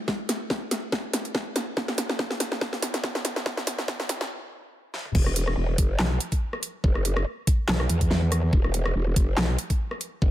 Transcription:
0.08 kick, snare
0.29 snare, closed hi-hat
0.50 kick, snare
0.71 snare, closed hi-hat
0.92 kick, snare
1.13 snare, closed hi-hat
1.25 closed hi-hat
1.35 kick, snare
1.56 snare, closed hi-hat
1.77 kick, snare
1.88 snare
1.98 snare, closed hi-hat
2.09 snare
2.19 kick, snare
2.31 snare
2.40 snare, closed hi-hat
2.52 snare
2.61 kick, snare
2.73 snare
2.82 snare, closed hi-hat
2.94 snare, closed hi-hat
3.04 kick, snare
3.15 snare
3.25 snare, closed hi-hat
3.36 snare
3.46 kick, snare
3.57 snare
3.67 snare, closed hi-hat
3.79 snare
3.88 kick, snare
4.00 snare
4.09 snare, closed hi-hat
4.21 snare
4.94 snare
5.05 mid tom
5.15 E1, kick, crash
5.26 cross-stick
5.36 closed hi-hat
5.47 cross-stick
5.57 E1
5.78 F#1, kick, closed hi-hat
5.99 B1, cross-stick, snare, clap
6.20 closed hi-hat
6.32 kick, closed hi-hat
6.53 cross-stick
6.63 closed hi-hat
6.84 F#1, kick
6.95 cross-stick
7.05 closed hi-hat
7.17 cross-stick
7.47 kick, closed hi-hat
7.68 B1, snare, clap
7.80 cross-stick
7.89 E2, closed hi-hat
8.01 kick, closed hi-hat
8.11 snare
8.32 cross-stick, closed hi-hat
8.53 E1, kick
8.64 cross-stick
8.74 closed hi-hat
8.86 cross-stick
8.95 E1
9.16 F#1, kick, closed hi-hat
9.37 B1, cross-stick, snare, clap
9.59 closed hi-hat
9.70 kick, closed hi-hat
9.91 cross-stick
10.01 closed hi-hat
10.22 F#1, kick

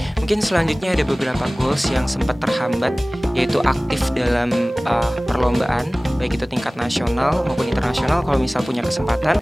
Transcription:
0.06 muted clean electric guitar stroke
0.17 A3, kick, closed hi-hat
0.32 muted slap bass stroke
0.43 muted clean electric guitar stroke, muted slap bass stroke, snare, closed hi-hat, high conga
0.57 G1
0.68 A3, closed hi-hat, low conga
0.83 G3
0.94 C2, kick, snare, muted conga
1.08 F3, snare
1.19 muted clean electric guitar stroke, snare
1.34 G1 F3, snare
1.45 G3, snare, high conga
1.59 F1, snare, high conga
1.70 muted clean electric guitar stroke, snare, high conga
1.84 A#1 F3, snare
1.96 C2 C4, kick, closed hi-hat, muted conga
2.10 muted clean electric guitar stroke
2.21 D#3 F3 A#3 D4, kick, closed hi-hat
2.47 C5, muted clean electric guitar stroke, snare, closed hi-hat, high conga
2.72 A#3 A#4, muted slap bass stroke, closed hi-hat, low conga
2.87 F2 G3 G4
2.97 kick, closed hi-hat, muted conga
3.14 F3
3.23 A#1 F4, muted clean electric guitar stroke, kick, closed hi-hat, muted conga
3.38 F3 F4, snare
3.49 snare, closed hi-hat, high conga
3.64 C2 G3, kick
3.74 A1, muted clean electric guitar stroke, closed hi-hat, high conga
3.89 A#1 C4, snare
4.00 C2 C4, kick, closed hi-hat, muted conga
4.16 muted clean electric guitar stroke
4.26 A#3, kick, closed hi-hat
4.51 C5, muted clean electric guitar stroke, snare, closed hi-hat, high conga
4.76 D#3 F3 A#3 D4 A#4, muted slap bass stroke, closed hi-hat, low conga
4.90 A#1 G3 C5
5.02 kick, closed hi-hat, muted conga
5.18 F3
5.26 A#1 G4, muted clean electric guitar stroke, kick, closed hi-hat, low conga
5.40 F3 A#4, kick, snare
5.54 G3, muted slap bass stroke, snare, closed hi-hat, high conga
5.68 G1
5.79 muted clean electric guitar stroke, closed hi-hat, high conga
5.94 A#1 F3, kick, snare
6.04 C2 D#3 F3 A#3 C4 D4, kick, closed hi-hat, muted conga
6.20 muted clean electric guitar stroke
6.31 A#3, kick, closed hi-hat
6.56 muted clean electric guitar stroke, snare, closed hi-hat, high conga
6.81 D#3 F3 A#3 D4, muted slap bass stroke, closed hi-hat, low conga
6.96 F2 G3
7.07 A#4, kick, closed hi-hat, muted conga
7.21 F3 D#5
7.32 A#1 C5, muted clean electric guitar stroke, kick, closed hi-hat
7.47 F3, snare
7.57 A#4, snare, closed hi-hat, high conga
7.72 C2 G3, kick
7.82 F1 G4, muted clean electric guitar stroke, closed hi-hat, high conga
7.97 G1 C4, snare
8.08 F1 F3, kick, closed hi-hat, muted conga
8.22 muted clean electric guitar stroke
8.33 G3 A3 D#4, kick, closed hi-hat
8.59 muted clean electric guitar stroke, snare, closed hi-hat, high conga
8.83 F3 C5, muted slap bass stroke, closed hi-hat, low conga
8.97 G1 F3 A4
9.09 C5, kick, closed hi-hat, muted conga
9.23 D#3 D#5
9.33 G1 D#5, muted clean electric guitar stroke, kick, closed hi-hat, muted conga, low conga

